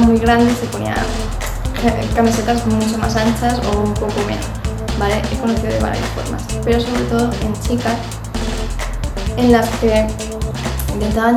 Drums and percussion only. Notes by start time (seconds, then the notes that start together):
0.03 kick, closed hi-hat
0.16 closed hi-hat
0.26 kick, closed hi-hat
0.39 snare, closed hi-hat
0.49 snare, clap, closed hi-hat
0.62 snare
0.72 closed hi-hat
0.85 closed hi-hat
0.96 snare, closed hi-hat
1.02 snare, closed hi-hat
1.07 snare, closed hi-hat
1.09 closed hi-hat
1.13 snare, closed hi-hat
1.19 snare, closed hi-hat
1.31 closed hi-hat
1.42 clap, closed hi-hat
1.55 closed hi-hat
1.65 kick, closed hi-hat
1.78 snare, closed hi-hat
1.88 kick, closed hi-hat
2.01 snare, closed hi-hat
2.11 kick, closed hi-hat
2.25 snare, closed hi-hat
2.34 snare, clap, closed hi-hat
2.46 snare
2.58 closed hi-hat
2.70 closed hi-hat
2.80 closed hi-hat
2.94 closed hi-hat
3.03 kick, closed hi-hat
3.17 snare, closed hi-hat
3.26 snare, clap, closed hi-hat
3.40 closed hi-hat
3.49 closed hi-hat
3.62 snare, closed hi-hat
3.72 kick, closed hi-hat
3.86 closed hi-hat
3.96 kick, closed hi-hat
4.09 snare, closed hi-hat
4.18 snare, clap, closed hi-hat
4.19 closed hi-hat
4.32 snare
4.42 closed hi-hat
4.55 closed hi-hat
4.65 kick, closed hi-hat
4.78 closed hi-hat
4.88 snare, closed hi-hat
5.01 snare, closed hi-hat
5.11 clap, closed hi-hat
5.24 snare, closed hi-hat
5.33 kick, closed hi-hat
5.47 snare, closed hi-hat
5.57 kick, closed hi-hat
5.70 snare, closed hi-hat
5.80 kick, closed hi-hat
5.93 snare, closed hi-hat
6.03 snare, clap, closed hi-hat
6.16 snare
6.26 closed hi-hat
6.38 closed hi-hat
6.49 closed hi-hat
6.63 closed hi-hat
6.72 kick, closed hi-hat
6.85 snare, closed hi-hat
6.95 snare, clap, closed hi-hat
7.09 closed hi-hat
7.19 closed hi-hat
7.31 snare, closed hi-hat
7.42 kick, closed hi-hat
7.54 closed hi-hat
7.65 kick, closed hi-hat
7.78 snare, closed hi-hat
7.88 snare, clap, closed hi-hat
8.02 snare
8.12 closed hi-hat
8.24 closed hi-hat
8.34 snare, closed hi-hat
8.41 snare, closed hi-hat
8.47 snare, closed hi-hat
8.53 snare, closed hi-hat
8.58 snare, closed hi-hat
8.70 closed hi-hat
8.81 clap, closed hi-hat
8.93 closed hi-hat
9.04 kick, closed hi-hat
9.17 snare, closed hi-hat
9.26 kick, closed hi-hat
9.40 snare, closed hi-hat
9.50 kick, closed hi-hat
9.63 snare, closed hi-hat
9.73 snare, clap, closed hi-hat
9.87 snare
9.96 closed hi-hat
10.09 closed hi-hat
10.19 closed hi-hat
10.32 closed hi-hat
10.42 kick, closed hi-hat
10.54 snare, closed hi-hat
10.65 snare, clap, closed hi-hat
10.78 closed hi-hat
10.88 kick, closed hi-hat
11.01 snare, closed hi-hat
11.11 kick, closed hi-hat